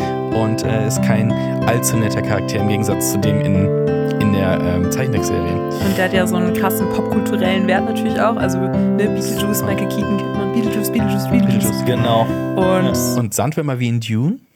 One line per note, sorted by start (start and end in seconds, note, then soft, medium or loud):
0.00 0.61 C3 medium
0.00 0.95 G3 medium
0.00 0.30 E4 medium
0.00 0.61 G4 medium
0.00 1.61 C5 medium
0.32 0.60 E4 medium
0.64 3.18 C3 medium
0.96 3.22 G3 medium
1.30 1.92 E4 medium
1.62 2.26 C5 medium
1.93 2.90 E4 medium
2.26 3.25 C5 medium
2.59 3.19 G4 medium
2.91 3.19 E4 medium
3.22 5.80 D3 medium
3.54 5.76 A3 medium
3.87 4.52 C4 medium
4.20 4.83 C5 medium
4.52 5.48 C4 medium
4.83 5.76 D5 medium
5.17 5.77 F4 medium
5.48 6.47 C4 medium
5.80 8.39 A2 medium
6.14 8.36 A3 medium
6.47 7.11 C4 medium
6.80 7.43 B4 medium
7.12 8.08 C4 medium
7.45 9.37 C5 medium
7.77 10.34 G4 medium
8.09 9.06 C4 medium
8.40 10.95 C3 medium
8.73 11.30 G3 medium
9.06 9.69 E4 medium
9.38 10.01 C5 medium
9.69 10.64 E4 medium
10.02 11.96 C5 medium
10.34 10.95 G4 medium
10.66 10.94 E4 medium
10.99 12.91 C3 medium
11.31 13.23 G3 medium
11.64 12.28 E4 medium
11.96 12.61 C5 medium
12.29 13.23 E4 medium
12.61 13.23 C5 medium
12.92 13.23 B2 medium